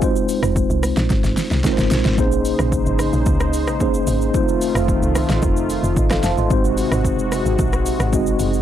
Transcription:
Already playing: F#4 D#5
0.01 G#3 C4 D#4 F4 C5, kick, shaker
0.16 shaker
0.29 open hi-hat, shaker
0.43 F1, cross-stick, shaker
0.56 kick, shaker
0.70 C2, shaker
0.83 cross-stick, open hi-hat, shaker
0.97 A#1, snare, shaker
1.10 G#1, kick, snare, shaker
1.24 G#1, snare, shaker
1.37 snare, open hi-hat, shaker
1.51 C2, snare, shaker
1.64 G#3 C4 D#4 F4 A#4, kick, snare, shaker
1.73 C5
1.78 G#1, snare, shaker
1.91 A#1, snare, open hi-hat, shaker
2.05 G#1, snare, shaker
2.18 A#1 C#3 G#3 A#3 C4 D#4 G#4 C5, kick, shaker
2.25 C#4
2.32 shaker
2.45 open hi-hat, shaker
2.59 A#1, cross-stick, shaker
2.72 kick, shaker
2.86 G#1, shaker
2.99 cross-stick, open hi-hat, shaker
3.13 A#1, shaker
3.26 C#2, kick, shaker
3.40 cross-stick, shaker
3.53 open hi-hat, shaker
3.67 A#1, cross-stick, shaker
3.80 A#3 C#4 D#4 G#4 C5, kick, shaker
3.94 shaker
4.07 G#1, open hi-hat, shaker
4.22 shaker
4.34 D#3 F#3 A3 C4 D#4 F4 C5, kick, shaker
4.40 A3
4.48 shaker
4.61 open hi-hat, shaker
4.75 F1, cross-stick, shaker
4.88 kick, shaker
5.02 C2, shaker
5.15 cross-stick, open hi-hat, shaker
5.29 A1, snare, shaker
5.42 F1, kick, shaker
5.57 shaker
5.70 open hi-hat, shaker
5.83 F1, shaker
5.97 A1 D#5, kick, shaker
6.10 A4 F5, cross-stick, snare, shaker
6.23 F1 C5 A5, snare, open hi-hat, shaker
6.38 G#1 D#5 C6, shaker
6.50 G#1 C3 G#3 C4 D#4 F#4 C5, kick, shaker
6.65 shaker
6.78 open hi-hat, shaker
6.92 G#1, cross-stick, shaker
7.05 kick, shaker
7.19 F#1, shaker
7.32 cross-stick, open hi-hat, shaker
7.45 G#1, shaker
7.59 A#1, kick, shaker
7.73 cross-stick, shaker
7.86 open hi-hat, shaker
8.00 G#1, cross-stick, shaker
8.12 G#3 C4 D#4 F#4 D#5, kick, shaker
8.27 shaker
8.39 F#1, open hi-hat, shaker
8.54 shaker

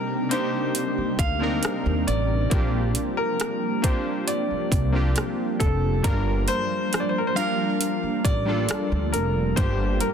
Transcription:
Already playing: C3 G3 A#3 C4 D4 D#4 G4 A#4
0.29 A#3 C4 D4 D#4 G4 C5, closed hi-hat
0.75 closed hi-hat
0.98 muted upright bass stroke
1.19 D2 F5, kick, closed hi-hat
1.39 A#3 C4 D4 D#4 A#4
1.63 cross-stick, closed hi-hat
1.86 D#2
2.07 A1 D5, closed hi-hat
2.50 A#1 F3 A#3 C4 D4 F4 G4, kick, closed hi-hat
2.95 closed hi-hat
3.17 A#4
3.40 cross-stick, closed hi-hat
3.82 A#3 C4 D4 F4 G4 C5, kick, closed hi-hat
4.27 D5, closed hi-hat
4.51 muted upright bass stroke
4.72 C2, kick, closed hi-hat
4.92 A#3 C4 D4 F4 G4
5.16 cross-stick, closed hi-hat
5.60 F1 A4, kick, closed hi-hat
6.02 G1 G3 A#3 D4 F4 A#4, kick, closed hi-hat
6.48 C5, closed hi-hat
6.93 cross-stick, closed hi-hat
7.00 D5
7.09 C5
7.18 A#4
7.27 C5
7.35 G3 A#3 D4 F4 A#4 F5, closed hi-hat
7.81 closed hi-hat
8.03 muted upright bass stroke
8.24 A1 D5, kick, closed hi-hat
8.45 G3 A#3 D4 F4 A4
8.69 cross-stick, closed hi-hat
8.92 D2
9.12 F1 A#4, closed hi-hat
9.56 G1 G3 A#3 D4 F4 G4 C5 A5, kick, closed hi-hat
10.01 A#4, closed hi-hat

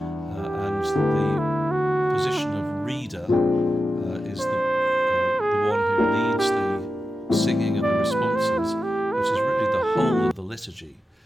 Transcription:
Already playing: E2 E3 G3 D4 F#5
0.38 G4
0.95 D3 A3 E4 B4
1.38 E4
1.71 F#4
2.38 D4
3.28 A#2 F3 G#3 C4 D4
3.33 G5
4.40 C5
5.40 G#4
5.71 A#4
5.98 A#3 D4 E4 G4 A#4
6.39 G4
7.30 A2 E3 G3 C4 G4
7.83 D5
8.11 B4
8.36 C5
8.58 E4
8.83 G4
9.12 B4
9.36 C5
9.83 A4
9.95 E3 A3 B3 E4
10.13 F#4

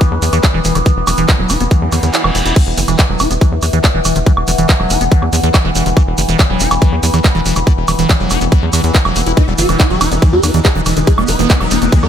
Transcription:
Already playing: E3 B3
0.01 E3, kick, closed hi-hat, shekere
0.11 E2 G3
0.22 E2 E3, open hi-hat, shekere
0.33 E2 E3, closed hi-hat, high woodblock, shekere
0.43 G3, kick, clap, closed hi-hat, shekere
0.54 E1 E3
0.65 E1 E3, open hi-hat, shekere
0.75 E1 D#3, closed hi-hat, high woodblock, shekere
0.86 E3, kick, closed hi-hat, shekere
0.97 E1
1.07 E1 E3 B3, open hi-hat, high woodblock, shekere
1.17 E1 E3, closed hi-hat, shekere
1.29 kick, clap, closed hi-hat, shekere
1.39 E1 F#3
1.49 E1 E4, open hi-hat, high woodblock, shekere
1.60 E1 B3, closed hi-hat, shekere
1.71 E3, kick, closed hi-hat, reverse cymbal, shekere
1.82 E2 G3
1.92 E2 D#3 B3, open hi-hat, high woodblock, shekere
2.03 E2 D#3 B3, closed hi-hat, shekere
2.13 E4, clap, closed hi-hat, shekere
2.24 E1 E3, high woodblock
2.35 E1 E4, open hi-hat, shekere
2.46 E1 E4, closed hi-hat, shekere
2.56 E3 B3, kick, closed hi-hat, crash, shekere
2.67 E1
2.77 F#1 E3, open hi-hat, shekere
2.88 E1 E3, closed hi-hat, high woodblock, shekere
2.98 E3, kick, clap, closed hi-hat, shekere
3.09 E1 F#3
3.19 E1 E4, open hi-hat, high woodblock, shekere
3.31 E1 B3, closed hi-hat, shekere
3.41 E3, kick, closed hi-hat, shekere
3.52 E2 G3
3.62 E2 E3, open hi-hat, high woodblock, shekere
3.73 E2 E3, closed hi-hat, shekere
3.84 G3, kick, clap, closed hi-hat, shekere
3.94 E1 E3
4.05 E1 E3, open hi-hat, high woodblock, shekere
4.15 E1 D#3, closed hi-hat, shekere
4.26 E3, kick, closed hi-hat, shekere
4.37 E1, high woodblock
4.48 E1 E3, open hi-hat, shekere
4.58 E1 E3, closed hi-hat, shekere
4.69 kick, clap, closed hi-hat, shekere
4.80 E1 F#3, high woodblock
4.90 E1 E4, open hi-hat, shekere
5.01 E1 B3, closed hi-hat, shekere
5.11 E3, kick, closed hi-hat, shekere
5.22 E2 G3, high woodblock
5.33 E2 E3, open hi-hat, shekere
5.43 E2 E3, closed hi-hat, shekere
5.54 G3, kick, clap, closed hi-hat, high woodblock, shekere
5.65 E1 E3
5.75 E1 E3, open hi-hat, shekere
5.86 E1 D#3, closed hi-hat, shekere
5.97 E3, kick, closed hi-hat, high woodblock, shekere
6.07 E1
6.18 F#1 E3, open hi-hat, shekere
6.29 E1 E3, closed hi-hat, shekere
6.39 kick, clap, closed hi-hat, high woodblock, shekere
6.50 E1 F#3
6.60 E1 E4, open hi-hat, shekere
6.71 E1 B3, closed hi-hat, high woodblock, shekere
6.82 E3, kick, closed hi-hat, shekere
6.92 E2 G3
7.03 E2 E3, open hi-hat, shekere
7.13 E2 E3, closed hi-hat, high woodblock, shekere
7.24 G3, kick, clap, closed hi-hat, shekere
7.35 E1 E3
7.46 E1 E3, open hi-hat, shekere
7.56 E1 D#3, closed hi-hat, high woodblock, shekere
7.67 E3, kick, closed hi-hat, shekere
7.77 E1
7.88 E1 E3, open hi-hat, high woodblock, shekere
7.99 E1 E3, closed hi-hat, shekere
8.09 kick, clap, closed hi-hat, shekere
8.20 E1 F#3
8.30 E1 E4, open hi-hat, high woodblock, shekere
8.41 E1 B3, closed hi-hat, shekere
8.52 E3, kick, closed hi-hat, shekere
8.63 E2 G3
8.73 E2 E3, open hi-hat, high woodblock, shekere
8.84 E2 E3, closed hi-hat, shekere
8.95 E3, kick, clap, closed hi-hat, shekere
9.05 E1 F#3, high woodblock
9.16 E1 B3, open hi-hat, shekere
9.26 E1 E4, closed hi-hat, shekere
9.37 E3 D#4 E4, kick, closed hi-hat, ride, shekere
9.48 E1 E3 G3
9.58 F#1 E3 F#4, open hi-hat, ride, shekere
9.69 E1 E3, closed hi-hat, high woodblock, shekere
9.80 E3, kick, clap, closed hi-hat, ride, shekere
9.90 E1 F#3 G4
10.01 E1 E3 E4, open hi-hat, ride, high woodblock, shekere
10.11 E1 E3 B3, closed hi-hat, shekere
10.22 E3, kick, closed hi-hat, ride, shekere
10.33 E2 G3 G4
10.43 E2 E3, open hi-hat, ride, high woodblock, shekere
10.54 E2 E3, closed hi-hat, shekere
10.65 G3 A4, kick, clap, closed hi-hat, ride, shekere
10.75 E1 E3
10.86 E1 E3, open hi-hat, ride, high woodblock, shekere
10.96 E1 D#3 E3, closed hi-hat, shekere
11.07 E3 A4, kick, closed hi-hat, ride, shekere
11.18 E1 G3 B3, high woodblock
11.27 E1 E3 B3 B4, open hi-hat, ride, shekere
11.39 E1 E3 B3, closed hi-hat, shekere
11.50 B3, kick, clap, closed hi-hat, ride, shekere
11.60 E1 F#3 B4, high woodblock
11.71 E1 B3 E4, open hi-hat, ride, shekere
11.82 E1 B3, closed hi-hat, shekere
11.92 E3 G3 B3, kick, closed hi-hat, ride, shekere
12.03 E2 G3 B4, high woodblock

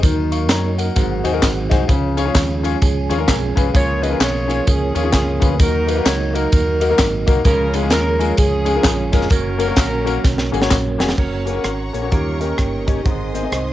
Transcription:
Already playing: D#4
0.03 D#2 D#3 F#3 A#3, kick, ride bell, tambourine
0.32 F5 C#6, ride bell, tambourine
0.49 F#2 C#5 A#5, snare, clap, ride bell, tambourine
0.78 A#4 F#5, ride bell, tambourine
0.96 G#1 G#2 D#3 G#3 C4 F#4, kick, ride bell, tambourine
1.24 D#2 D#4 F#4 G#4 C5, ride bell, tambourine
1.32 D#4 F#4 G#4 A#4
1.42 G#1, kick, snare, clap, ride bell, tambourine
1.69 C2 D#4 F#4 G#4 C5, kick, snare, ride bell, tambourine
1.88 C#2 C#3 F3 C#4, kick, ride bell, tambourine
2.17 C#4 F4 G#4 C#5, ride bell, tambourine
2.26 C#4 F4 G#4 C#5
2.34 D#2, kick, snare, clap, ride bell, tambourine
2.63 C#4 F4 G#4 C#5, ride bell, tambourine
2.82 C#2 G#4, kick, ride bell, tambourine
3.09 D#2 C#4 F4 G#4 A#4 C#5, ride bell, tambourine
3.18 C#4 F4 G#4 A#4
3.28 B1 G#4, kick, snare, clap, ride bell, tambourine
3.56 C2 C#4 F4 G#4 B4, kick, ride bell, tambourine
3.74 C#2 C#3 A#3 F4 G#4 C#5, kick, ride bell, tambourine
4.01 C#4 F4 G#4 B4 D#5, ride bell, tambourine
4.10 C#4 F4 G#4 A#4
4.20 B1 F4 G#4 C#5, snare, clap, ride bell, tambourine
4.48 C#4 F4 G#4 C#5, ride bell, tambourine
4.67 C#2 C#4 F4 G#4, kick, ride bell, tambourine
4.95 D#2 C#4 F4 G#4 C#5, ride bell, tambourine
5.03 C#4 F4 G#4 C#5
5.13 C#2, kick, snare, clap, ride bell, tambourine
5.40 D2 C#4 F4 G#4 B4, kick, ride bell, tambourine
5.59 D#2 D#3 F#3 D#4 F#4 A#4, kick, ride bell, tambourine
5.87 A#3 D#4 F#4 A#4 B4, ride bell, tambourine
5.95 A#3 D#4 F#4 A#4
6.05 C#2 C#5, snare, clap, ride bell, tambourine
6.33 A#3 D#4 F#4 A#4, ride bell, tambourine
6.52 D#2, kick, ride bell, tambourine
6.80 A#3 D#4 F#4 A#4, ride bell, tambourine
6.89 A#3 D#4 F#4 A#4
6.98 G#1, kick, snare, clap, ride bell, tambourine
7.26 C2 A#3 D#4 F#4 A#4, kick, ride bell, tambourine
7.44 C#2 C#3 F3 G#3 C#4 F4 A#4, kick, ride bell, tambourine
7.73 G#3 C#4 F4 G#4, ride bell, tambourine
7.83 G#3 C#4 F4 G#4
7.90 D#2 C#4 F4 A#4, snare, clap, ride bell, tambourine
8.19 G#3 C#4 F4 G#4, ride bell, tambourine
8.37 C#2 C#4 F4 G#4, kick, ride bell, tambourine
8.65 G#3 C#4 F4 G#4, ride bell, tambourine
8.75 G#3 C#4 F4 A#4
8.83 A#1, kick, snare, clap, ride bell, tambourine
9.12 F1 G#3 C#4 F4 G#4 A#4, kick, snare, ride bell, tambourine
9.21 snare
9.30 F#1 F#3 A#3 C#4 F#4 A#4, kick, ride bell, tambourine
9.58 A#3 C#4 F#4 A#4, ride bell, tambourine
9.67 A#3 C#4 F#4 A#4
9.76 A#1, kick, snare, clap, ride bell, tambourine
10.05 A#3 C#4 F#4 A#4, ride bell, tambourine
10.24 B1, kick, snare, tambourine
10.38 snare
10.52 G#1 A#3 C#4 F#4 G#4, tambourine
10.61 A#3 C#4 F#4 C#5, snare
10.71 A#1, kick, snare, clap, tambourine
10.98 F1 A#3 C#4 F#4 G#4, snare, tambourine
11.09 snare
11.17 F#1 A#3 C#4 F#4 A#4 C#5 F#5 A#5 C#6, kick, crash
11.45 A#3 C#4 F#4 G#4 A#4, closed hi-hat
11.54 A#3 C#4 F#4 A#4
11.64 G#1 A#4, cross-stick, closed hi-hat
11.93 A#1 A#3 C#4 F#4 G#4 C#5, closed hi-hat
12.02 A#3 C#4 F#4 C#5
12.11 D#2 D#3 G3 A#3 C#4 F4 G4 D#5 G5, kick, closed hi-hat
12.40 A#3 C#4 D#4 G4 A#4, closed hi-hat
12.58 G1, kick, cross-stick, closed hi-hat
12.87 C#4 D#4 G4 C#5, kick, closed hi-hat
13.04 G#1 G#2 C4 D#4 G#4 G#5 C6 D#6, kick, closed hi-hat
13.33 C4 D#4 G#4 A#4 C5, closed hi-hat
13.43 C4 D#4 G#4 D#5
13.51 C2 C5, cross-stick, closed hi-hat

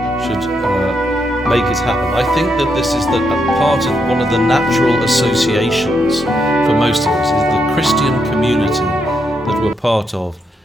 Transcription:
Already playing: B1 F#4 B4 F#5
0.04 D5
0.24 B3 E4 F#5
0.45 B4
0.64 D4 B4 B5
0.87 B5
1.07 D4 B4
1.45 F#2 F#4 B4 D6
1.88 B3 D5
2.08 B4
2.27 E4 B4 D5 B5
2.47 B5
2.67 D4 B4 D5
2.87 F#5
3.07 E1 E2 C#4 E4 C#5 A5
3.29 G4
3.48 B3 B4 G5
3.68 E4
3.87 B3 G4 B4 E5
4.08 E5
4.28 E4 B4
4.67 B2 C#4 E4
5.08 B3 G4
5.28 E4
5.46 B3 G4 A4
5.68 E5
5.86 C#4 E4 G4 B4
6.08 B4
6.25 D2 D4 B4 F#5
6.47 F#4
6.66 D4 A4
6.88 D4
7.05 F#4 A4 D5 A5
7.28 D5
7.48 D4 D5
7.84 A2 D4 E4 C#6
8.25 D4 F#4
8.48 D4
8.65 F#4 A4
8.89 D5
9.06 D4 D5 B5
9.30 A4
9.47 C#2 E4 A4 B5

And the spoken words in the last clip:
should uh, make it happen. I think that this is the, part of one of the natural associations for most of us, is the Christian community that we're part of.